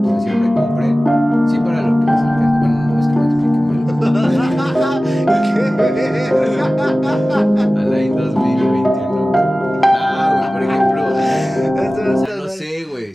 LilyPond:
<<
  \new Staff \with { instrumentName = "Felt piano" } { \time 4/4 \key f \dorian \tempo 4 = 59 r8 ees''8 f''4 g''4. r8 | r8 ees''8 f''8 ees''8 c''4 r4 | r8 ees''8 f''8 g''4 g''4 r8 | }
  \new Staff \with { instrumentName = "Felt piano" } { \clef bass \time 4/4 \key f \dorian g,16 bes16 d16 bes16 d'16 bes16 d16 bes16 d16 bes16 d16 bes16 d'16 bes16 d16 bes16 | f,16 ees16 c16 ees16 aes16 ees16 c16 ees16 c16 ees16 c16 ees16 aes16 ees16 c16 ees16 | c,16 c16 g,16 c16 ees16 c16 g,16 c16 g,16 c16 g,16 c16 ees16 c16 g,16 c16 | }
>>